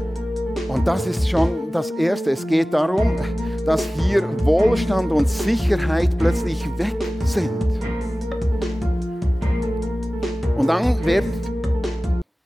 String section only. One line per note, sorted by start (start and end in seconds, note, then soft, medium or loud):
2.98 3.26 C#2 loud
2.98 3.26 A#2 loud
2.98 3.26 F3 loud
4.59 4.88 C#2 loud
4.59 4.88 A#2 loud
4.59 4.88 F3 loud
6.20 6.49 C#2 medium
6.20 6.49 A#2 loud
6.20 6.49 F3 loud
7.81 8.10 C#2 medium
7.81 8.10 A#2 loud
7.81 8.10 F3 loud
9.42 9.71 C#2 medium
9.42 9.71 A#2 loud
9.42 9.71 F3 loud
11.03 11.32 C#2 loud
11.03 11.32 A#2 loud
11.03 11.32 F3 loud